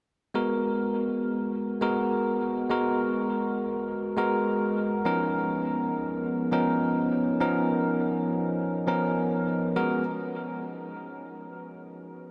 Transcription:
0.34 G#3 B3 F#4 A#4
1.81 G#3 B3 F#4 A#4
2.70 G#3 B3 F#4 A#4
4.17 G#3 B3 F#4 A#4
5.05 F3 B3 C#4 D#4 A#4
6.52 F3 B3 C#4 D#4 A#4
7.40 F3 B3 C#4 D#4 A#4
8.87 F3 B3 C#4 D#4 A#4
9.76 G#3 B3 F#4 A#4

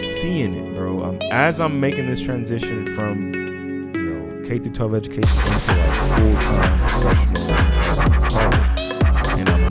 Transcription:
Already playing: F#3 A3 C#4 E4 G#4 C#5
0.03 B4
0.16 B4
1.21 E5
1.92 A4
2.63 F#4
2.86 F#4
3.00 F#4
3.34 F#4
3.47 F#4
3.94 E4
5.23 F#1 A3 C#4 F#4, kick, crash, downlifter, shaker
5.37 shaker
5.47 cross-stick, open hi-hat, shaker
5.60 shaker
5.70 A4, kick, clap, shaker
5.83 F#1, shaker
5.94 open hi-hat, shaker
6.08 shaker
6.17 kick, shaker
6.31 F#1, shaker
6.41 F#4, open hi-hat, shaker
6.54 shaker
6.64 kick, clap, shaker
6.78 E1, shaker
6.88 open hi-hat, shaker
7.02 cross-stick, shaker
7.11 kick, shaker
7.26 shaker
7.35 cross-stick, open hi-hat, shaker
7.49 G#1 B4, shaker
7.58 B4, kick, clap, shaker
7.72 B4, shaker
7.82 open hi-hat, shaker
7.95 F#1, shaker
8.06 kick, shaker
8.20 shaker
8.29 E1, open hi-hat, shaker
8.43 shaker
8.53 kick, clap, shaker
8.67 shaker
8.77 E5, open hi-hat, shaker
8.90 cross-stick, shaker
9.01 F#1, kick, shaker
9.15 shaker
9.24 cross-stick, open hi-hat, shaker
9.38 shaker
9.47 A4, kick, clap, shaker
9.61 F#1, shaker

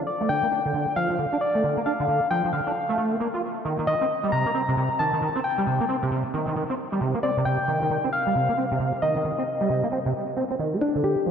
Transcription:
0.07 D5
0.21 A3
0.29 D3 G5
0.43 A#3
0.51 D4
0.65 D3
0.74 D3
0.96 F3 F5
1.10 F3
1.19 D3
1.33 D4
1.41 D5
1.55 A3
1.63 D3
1.77 A#3
1.86 D4 F5
2.00 D3
2.08 D3
2.31 F3 G5
2.44 F3
2.53 D3 F5
2.67 D4
2.89 A3
2.98 A3
3.12 A#3
3.20 A#3
3.34 F4
3.65 D#3
3.79 D#3
3.87 D#3 D#5
4.01 C4
4.24 G3
4.32 C3 A#5
4.46 A#3
4.54 C4
4.68 C3
4.77 C3
4.99 D#3 A5
5.13 D#3
5.22 D#3
5.35 C4
5.44 G5
5.58 G3
5.66 C3
5.80 A#3
5.89 C4
6.03 C3
6.11 C3
6.34 D#3
6.47 D#3
6.56 D#3
6.70 C4
6.92 G3
7.01 C3
7.15 A#3
7.23 C4 D5
7.37 C3
7.45 C3 G5
7.68 D#3
7.82 D#3
7.90 D#3
8.04 C4
8.13 F5
8.26 G3
8.35 C3
8.49 A#3
8.57 C4
8.71 C3
8.80 C3
9.02 D#3 D#5
9.16 D#3
9.24 D#3
9.38 C4
9.61 G3
9.69 C3
9.83 A#3
9.92 C4
10.06 C3
10.37 C4
10.50 C4
10.59 D#3
10.73 A#3
10.81 D4
10.95 D3
11.04 D3 G4
11.26 F3

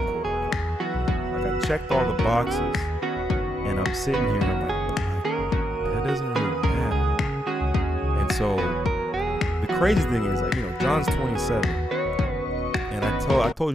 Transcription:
Already playing: E1 E3 F#3 B3 F#4 A#4 B4 F#5 E6
0.25 E1 G#4
0.52 E2, finger snap, kick
0.80 E3 F#3 B3 F#4
0.94 B1
1.08 E1 E3 F#3 B3 F#4, kick
1.36 F#1
1.63 E1 F#4, finger snap, kick
1.91 E1 E3 F#3 B3 F#4 B4
2.19 D#1 D#3 B3 C#4 F#4 A#4 B4 D#5 C#6, kick
2.47 D#1 G#4
2.75 D#2, finger snap, kick
3.02 D#3 B3 C#4 F#4
3.16 D#1
3.30 F#1 D#3 B3 C#4 F#4, kick
3.58 D#1
3.86 D#1 F#4, finger snap, kick
4.13 G1 D#3 B3 C#4 F#4 B4
4.41 F#1 D#3 A#3 C#4 F#4 A#4 F#5 D#6, kick
4.69 F#1 G#4
4.97 F#2, finger snap, kick
5.24 D#3 A#3 C#4 G#4 A#4
5.38 F#1
5.52 G#1 D#3 A#3 C#4 F#4, kick
5.80 F#1
6.08 F#4
6.35 D#3 A#3 C#4 G#4 B4
6.63 C#2 D#3 G#3 C#4 G#4 A#4 C#5 G#5, kick
6.91 C#2 G#4
7.19 C#3, finger snap, kick
7.46 D#3 G#3 C#4 F#4 G#4
7.61 C#2
7.74 D#2 D#3 G#3 C#4 G#4, kick
8.02 C#2
8.30 G#1 F#4, finger snap, kick
8.57 E1 E3 F#3 B3 F#4 B4 F#5 E6
8.86 A#4, kick
9.13 E1 G#4
9.41 E2, finger snap, kick
9.69 E3 F#3 B3 F#4
9.83 B1
9.96 E1 E3 F#3 B3 G#4, kick
10.24 F#1
10.52 E1, finger snap, kick
10.80 E1 E3 F#3 B3 F#4
11.08 D#1 D#3 B3 C#4 F#4 A#4 D#5 C#6, kick
11.35 D#1 G#4
11.63 D#2 F#4, finger snap, kick
11.91 D#3 B3 C#4 F#4 C#5
12.05 D#1
12.19 F#1 D#3 B3 C#4 F#4, kick
12.47 D#1
12.74 D#1 F#4, finger snap, kick
13.02 G1 D#3 B3 C#4 F#4 B4
13.30 F#1 D#3 A#3 C#4 F#4 A#4, kick, snare
13.44 snare

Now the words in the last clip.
quote unquote. Like I checked all the boxes and I'm sitting here and I'm like, but like that doesn't really matter. And so the crazy thing is like, you know, John's 27 and I tell I told